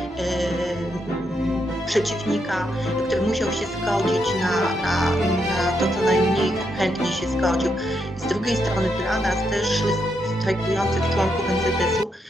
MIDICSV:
0, 0, Header, 1, 6, 480
1, 0, Start_track
1, 0, Key_signature, 0, "major"
1, 0, Tempo, 391389
1, 137, Time_signature, 6, 3, 24, 8
1, 7335, Tempo, 406780
1, 10221, Key_signature, 0, "minor"
1, 10695, Tempo, 394737
1, 14591, End_track
2, 0, Start_track
2, 0, Title_t, "Violin section"
2, 0, Program_c, 0, 48
2, 129, Note_on_c, 0, 76, 83
2, 1320, Note_off_c, 0, 76, 0
2, 1589, Note_on_c, 0, 72, 89
2, 2038, Note_off_c, 0, 72, 0
2, 2073, Note_on_c, 0, 76, 81
2, 2309, Note_off_c, 0, 76, 0
2, 2309, Note_on_c, 0, 77, 92
2, 2537, Note_on_c, 0, 76, 89
2, 2552, Note_off_c, 0, 77, 0
2, 2781, Note_off_c, 0, 76, 0
2, 2793, Note_on_c, 0, 74, 89
2, 3034, Note_off_c, 0, 74, 0
2, 3043, Note_on_c, 0, 72, 100
2, 4228, Note_on_c, 0, 76, 100
2, 4238, Note_off_c, 0, 72, 0
2, 4469, Note_off_c, 0, 76, 0
2, 4473, Note_on_c, 0, 77, 109
2, 4937, Note_off_c, 0, 77, 0
2, 4941, Note_on_c, 0, 81, 106
2, 5175, Note_on_c, 0, 83, 122
2, 5180, Note_off_c, 0, 81, 0
2, 5405, Note_on_c, 0, 81, 109
2, 5416, Note_off_c, 0, 83, 0
2, 5646, Note_on_c, 0, 79, 111
2, 5650, Note_off_c, 0, 81, 0
2, 5887, Note_on_c, 0, 74, 122
2, 5890, Note_off_c, 0, 79, 0
2, 6371, Note_off_c, 0, 74, 0
2, 6379, Note_on_c, 0, 77, 109
2, 6608, Note_on_c, 0, 79, 120
2, 6613, Note_off_c, 0, 77, 0
2, 6842, Note_on_c, 0, 77, 115
2, 6847, Note_off_c, 0, 79, 0
2, 7088, Note_off_c, 0, 77, 0
2, 7089, Note_on_c, 0, 76, 110
2, 7319, Note_on_c, 0, 81, 122
2, 7333, Note_off_c, 0, 76, 0
2, 7547, Note_on_c, 0, 79, 110
2, 7561, Note_off_c, 0, 81, 0
2, 7793, Note_off_c, 0, 79, 0
2, 7804, Note_on_c, 0, 77, 92
2, 7898, Note_off_c, 0, 77, 0
2, 8018, Note_on_c, 0, 76, 114
2, 8112, Note_off_c, 0, 76, 0
2, 8273, Note_on_c, 0, 72, 97
2, 8367, Note_off_c, 0, 72, 0
2, 8512, Note_on_c, 0, 74, 98
2, 8755, Note_off_c, 0, 74, 0
2, 8767, Note_on_c, 0, 72, 97
2, 9494, Note_off_c, 0, 72, 0
2, 9981, Note_on_c, 0, 79, 93
2, 10076, Note_off_c, 0, 79, 0
2, 10235, Note_on_c, 0, 81, 110
2, 10456, Note_on_c, 0, 76, 101
2, 10461, Note_off_c, 0, 81, 0
2, 10927, Note_on_c, 0, 79, 116
2, 10936, Note_off_c, 0, 76, 0
2, 11405, Note_on_c, 0, 81, 98
2, 11413, Note_off_c, 0, 79, 0
2, 11650, Note_off_c, 0, 81, 0
2, 11660, Note_on_c, 0, 83, 106
2, 12601, Note_off_c, 0, 83, 0
2, 12849, Note_on_c, 0, 76, 97
2, 13078, Note_on_c, 0, 79, 114
2, 13080, Note_off_c, 0, 76, 0
2, 13175, Note_off_c, 0, 79, 0
2, 13341, Note_on_c, 0, 76, 105
2, 13569, Note_on_c, 0, 77, 106
2, 13580, Note_off_c, 0, 76, 0
2, 13811, Note_on_c, 0, 79, 127
2, 13817, Note_off_c, 0, 77, 0
2, 14288, Note_on_c, 0, 81, 127
2, 14291, Note_off_c, 0, 79, 0
2, 14526, Note_on_c, 0, 83, 127
2, 14530, Note_off_c, 0, 81, 0
2, 14591, Note_off_c, 0, 83, 0
2, 14591, End_track
3, 0, Start_track
3, 0, Title_t, "Cello section"
3, 0, Program_c, 1, 48
3, 0, Note_on_c, 1, 62, 63
3, 131, Note_off_c, 1, 62, 0
3, 132, Note_on_c, 1, 64, 72
3, 364, Note_on_c, 1, 67, 72
3, 377, Note_off_c, 1, 64, 0
3, 614, Note_off_c, 1, 67, 0
3, 617, Note_on_c, 1, 71, 71
3, 856, Note_on_c, 1, 69, 64
3, 862, Note_off_c, 1, 71, 0
3, 1090, Note_on_c, 1, 67, 61
3, 1103, Note_off_c, 1, 69, 0
3, 1330, Note_on_c, 1, 65, 66
3, 1335, Note_off_c, 1, 67, 0
3, 1428, Note_off_c, 1, 65, 0
3, 1580, Note_on_c, 1, 64, 75
3, 2293, Note_off_c, 1, 64, 0
3, 2298, Note_on_c, 1, 68, 71
3, 3012, Note_off_c, 1, 68, 0
3, 3033, Note_on_c, 1, 64, 80
3, 3129, Note_off_c, 1, 64, 0
3, 3275, Note_on_c, 1, 67, 79
3, 3371, Note_off_c, 1, 67, 0
3, 3526, Note_on_c, 1, 65, 64
3, 3756, Note_off_c, 1, 65, 0
3, 3769, Note_on_c, 1, 64, 81
3, 3862, Note_off_c, 1, 64, 0
3, 4011, Note_on_c, 1, 69, 82
3, 4103, Note_off_c, 1, 69, 0
3, 4263, Note_on_c, 1, 67, 83
3, 4482, Note_off_c, 1, 67, 0
3, 4497, Note_on_c, 1, 65, 80
3, 5181, Note_off_c, 1, 65, 0
3, 5186, Note_on_c, 1, 67, 88
3, 5883, Note_off_c, 1, 67, 0
3, 5899, Note_on_c, 1, 69, 99
3, 6603, Note_off_c, 1, 69, 0
3, 6615, Note_on_c, 1, 71, 93
3, 7336, Note_off_c, 1, 71, 0
3, 7337, Note_on_c, 1, 69, 97
3, 8027, Note_off_c, 1, 69, 0
3, 8042, Note_on_c, 1, 67, 86
3, 8765, Note_off_c, 1, 67, 0
3, 8770, Note_on_c, 1, 64, 74
3, 9433, Note_off_c, 1, 64, 0
3, 9486, Note_on_c, 1, 69, 102
3, 9715, Note_off_c, 1, 69, 0
3, 9737, Note_on_c, 1, 67, 79
3, 9977, Note_on_c, 1, 65, 66
3, 9980, Note_off_c, 1, 67, 0
3, 10214, Note_on_c, 1, 45, 93
3, 10215, Note_off_c, 1, 65, 0
3, 10848, Note_off_c, 1, 45, 0
3, 10935, Note_on_c, 1, 45, 85
3, 11571, Note_off_c, 1, 45, 0
3, 11652, Note_on_c, 1, 44, 93
3, 12289, Note_off_c, 1, 44, 0
3, 12380, Note_on_c, 1, 45, 82
3, 13018, Note_off_c, 1, 45, 0
3, 13096, Note_on_c, 1, 40, 104
3, 13738, Note_off_c, 1, 40, 0
3, 13828, Note_on_c, 1, 40, 97
3, 14453, Note_off_c, 1, 40, 0
3, 14534, Note_on_c, 1, 39, 101
3, 14591, Note_off_c, 1, 39, 0
3, 14591, End_track
4, 0, Start_track
4, 0, Title_t, "Violin section"
4, 0, Program_c, 2, 48
4, 0, Note_on_c, 2, 65, 68
4, 134, Note_off_c, 2, 65, 0
4, 143, Note_on_c, 2, 64, 69
4, 1328, Note_off_c, 2, 64, 0
4, 1592, Note_on_c, 2, 60, 80
4, 2039, Note_off_c, 2, 60, 0
4, 2072, Note_on_c, 2, 64, 73
4, 2313, Note_off_c, 2, 64, 0
4, 2316, Note_on_c, 2, 65, 83
4, 2555, Note_off_c, 2, 65, 0
4, 2556, Note_on_c, 2, 64, 81
4, 2652, Note_off_c, 2, 64, 0
4, 2797, Note_on_c, 2, 62, 77
4, 2893, Note_off_c, 2, 62, 0
4, 3032, Note_on_c, 2, 60, 94
4, 4208, Note_off_c, 2, 60, 0
4, 4240, Note_on_c, 2, 64, 87
4, 4471, Note_on_c, 2, 65, 103
4, 4475, Note_off_c, 2, 64, 0
4, 4931, Note_on_c, 2, 69, 87
4, 4945, Note_off_c, 2, 65, 0
4, 5170, Note_off_c, 2, 69, 0
4, 5187, Note_on_c, 2, 71, 107
4, 5281, Note_off_c, 2, 71, 0
4, 5424, Note_on_c, 2, 69, 98
4, 5655, Note_off_c, 2, 69, 0
4, 5682, Note_on_c, 2, 67, 95
4, 5898, Note_on_c, 2, 62, 103
4, 5908, Note_off_c, 2, 67, 0
4, 6367, Note_off_c, 2, 62, 0
4, 6388, Note_on_c, 2, 65, 92
4, 6617, Note_off_c, 2, 65, 0
4, 6619, Note_on_c, 2, 67, 123
4, 6851, Note_on_c, 2, 65, 95
4, 6852, Note_off_c, 2, 67, 0
4, 6948, Note_off_c, 2, 65, 0
4, 7092, Note_on_c, 2, 64, 89
4, 7189, Note_off_c, 2, 64, 0
4, 7331, Note_on_c, 2, 69, 126
4, 7562, Note_off_c, 2, 69, 0
4, 7578, Note_on_c, 2, 67, 108
4, 7803, Note_on_c, 2, 65, 85
4, 7808, Note_off_c, 2, 67, 0
4, 7897, Note_off_c, 2, 65, 0
4, 8050, Note_on_c, 2, 64, 94
4, 8144, Note_off_c, 2, 64, 0
4, 8282, Note_on_c, 2, 60, 86
4, 8376, Note_off_c, 2, 60, 0
4, 8535, Note_on_c, 2, 62, 81
4, 8629, Note_off_c, 2, 62, 0
4, 8785, Note_on_c, 2, 60, 86
4, 9488, Note_off_c, 2, 60, 0
4, 9998, Note_on_c, 2, 67, 87
4, 10091, Note_off_c, 2, 67, 0
4, 10228, Note_on_c, 2, 69, 104
4, 10458, Note_off_c, 2, 69, 0
4, 10491, Note_on_c, 2, 64, 93
4, 10945, Note_on_c, 2, 67, 100
4, 10954, Note_off_c, 2, 64, 0
4, 11422, Note_off_c, 2, 67, 0
4, 11435, Note_on_c, 2, 69, 89
4, 11666, Note_off_c, 2, 69, 0
4, 11670, Note_on_c, 2, 71, 104
4, 12625, Note_off_c, 2, 71, 0
4, 12855, Note_on_c, 2, 64, 93
4, 13083, Note_off_c, 2, 64, 0
4, 13104, Note_on_c, 2, 67, 109
4, 13342, Note_off_c, 2, 67, 0
4, 13352, Note_on_c, 2, 64, 91
4, 13584, Note_on_c, 2, 65, 95
4, 13585, Note_off_c, 2, 64, 0
4, 13814, Note_on_c, 2, 67, 111
4, 13825, Note_off_c, 2, 65, 0
4, 14293, Note_off_c, 2, 67, 0
4, 14294, Note_on_c, 2, 69, 118
4, 14521, Note_on_c, 2, 71, 124
4, 14533, Note_off_c, 2, 69, 0
4, 14591, Note_off_c, 2, 71, 0
4, 14591, End_track
5, 0, Start_track
5, 0, Title_t, "Viola section"
5, 0, Program_c, 3, 48
5, 612, Note_on_c, 3, 52, 71
5, 614, Note_on_c, 3, 60, 66
5, 730, Note_off_c, 3, 52, 0
5, 730, Note_off_c, 3, 60, 0
5, 1346, Note_on_c, 3, 60, 74
5, 1352, Note_on_c, 3, 52, 75
5, 1459, Note_off_c, 3, 60, 0
5, 1463, Note_off_c, 3, 52, 0
5, 2067, Note_on_c, 3, 60, 66
5, 2068, Note_on_c, 3, 52, 65
5, 2181, Note_off_c, 3, 60, 0
5, 2182, Note_off_c, 3, 52, 0
5, 2782, Note_on_c, 3, 52, 75
5, 2783, Note_on_c, 3, 62, 73
5, 2900, Note_off_c, 3, 52, 0
5, 2900, Note_off_c, 3, 62, 0
5, 3509, Note_on_c, 3, 52, 75
5, 3512, Note_on_c, 3, 60, 78
5, 3624, Note_off_c, 3, 52, 0
5, 3625, Note_off_c, 3, 60, 0
5, 4235, Note_on_c, 3, 52, 85
5, 4240, Note_on_c, 3, 60, 79
5, 4345, Note_off_c, 3, 52, 0
5, 4348, Note_off_c, 3, 60, 0
5, 4950, Note_on_c, 3, 53, 88
5, 4951, Note_on_c, 3, 60, 84
5, 5058, Note_off_c, 3, 53, 0
5, 5059, Note_off_c, 3, 60, 0
5, 5660, Note_on_c, 3, 64, 97
5, 5661, Note_on_c, 3, 55, 86
5, 5769, Note_off_c, 3, 64, 0
5, 5770, Note_off_c, 3, 55, 0
5, 6382, Note_on_c, 3, 57, 93
5, 6382, Note_on_c, 3, 62, 82
5, 6490, Note_off_c, 3, 57, 0
5, 6491, Note_off_c, 3, 62, 0
5, 7097, Note_on_c, 3, 60, 99
5, 7102, Note_on_c, 3, 55, 92
5, 7208, Note_off_c, 3, 60, 0
5, 7211, Note_off_c, 3, 55, 0
5, 7799, Note_on_c, 3, 57, 92
5, 7805, Note_on_c, 3, 50, 85
5, 7911, Note_off_c, 3, 57, 0
5, 7914, Note_off_c, 3, 50, 0
5, 8525, Note_on_c, 3, 53, 80
5, 8527, Note_on_c, 3, 59, 80
5, 8636, Note_off_c, 3, 53, 0
5, 8638, Note_off_c, 3, 59, 0
5, 9245, Note_on_c, 3, 52, 75
5, 9250, Note_on_c, 3, 60, 76
5, 9360, Note_off_c, 3, 52, 0
5, 9362, Note_off_c, 3, 60, 0
5, 9970, Note_on_c, 3, 52, 72
5, 9975, Note_on_c, 3, 60, 75
5, 10087, Note_off_c, 3, 52, 0
5, 10090, Note_off_c, 3, 60, 0
5, 10207, Note_on_c, 3, 72, 97
5, 11601, Note_off_c, 3, 72, 0
5, 11655, Note_on_c, 3, 71, 95
5, 11751, Note_off_c, 3, 71, 0
5, 11895, Note_on_c, 3, 68, 80
5, 11991, Note_off_c, 3, 68, 0
5, 12142, Note_on_c, 3, 71, 90
5, 12375, Note_off_c, 3, 71, 0
5, 12378, Note_on_c, 3, 69, 85
5, 13088, Note_off_c, 3, 69, 0
5, 13104, Note_on_c, 3, 71, 113
5, 14591, Note_off_c, 3, 71, 0
5, 14591, End_track
6, 0, Start_track
6, 0, Title_t, "Double bass section"
6, 0, Program_c, 4, 48
6, 139, Note_on_c, 4, 36, 79
6, 744, Note_off_c, 4, 36, 0
6, 857, Note_on_c, 4, 31, 73
6, 1466, Note_off_c, 4, 31, 0
6, 1588, Note_on_c, 4, 33, 82
6, 2191, Note_off_c, 4, 33, 0
6, 2307, Note_on_c, 4, 32, 73
6, 2911, Note_off_c, 4, 32, 0
6, 3028, Note_on_c, 4, 33, 86
6, 3633, Note_off_c, 4, 33, 0
6, 3753, Note_on_c, 4, 28, 73
6, 4351, Note_off_c, 4, 28, 0
6, 4476, Note_on_c, 4, 33, 92
6, 5066, Note_off_c, 4, 33, 0
6, 5191, Note_on_c, 4, 31, 84
6, 5781, Note_off_c, 4, 31, 0
6, 5896, Note_on_c, 4, 29, 94
6, 6495, Note_off_c, 4, 29, 0
6, 6606, Note_on_c, 4, 28, 86
6, 7210, Note_off_c, 4, 28, 0
6, 7330, Note_on_c, 4, 29, 101
6, 7919, Note_off_c, 4, 29, 0
6, 8035, Note_on_c, 4, 31, 90
6, 8640, Note_off_c, 4, 31, 0
6, 8755, Note_on_c, 4, 36, 89
6, 9366, Note_off_c, 4, 36, 0
6, 9497, Note_on_c, 4, 31, 71
6, 10103, Note_off_c, 4, 31, 0
6, 10223, Note_on_c, 4, 33, 84
6, 10852, Note_off_c, 4, 33, 0
6, 10929, Note_on_c, 4, 33, 86
6, 11568, Note_off_c, 4, 33, 0
6, 11654, Note_on_c, 4, 32, 96
6, 12291, Note_off_c, 4, 32, 0
6, 12369, Note_on_c, 4, 33, 86
6, 13012, Note_off_c, 4, 33, 0
6, 13095, Note_on_c, 4, 28, 92
6, 13738, Note_off_c, 4, 28, 0
6, 13827, Note_on_c, 4, 28, 90
6, 14452, Note_off_c, 4, 28, 0
6, 14530, Note_on_c, 4, 39, 120
6, 14591, Note_off_c, 4, 39, 0
6, 14591, End_track
0, 0, End_of_file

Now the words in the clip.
e, przeciwnika, który musiał się zgodzić na, na, na to, co najmniej chętnie się zgodził. Z drugiej strony dla nas też strajkujących członków NZS-u,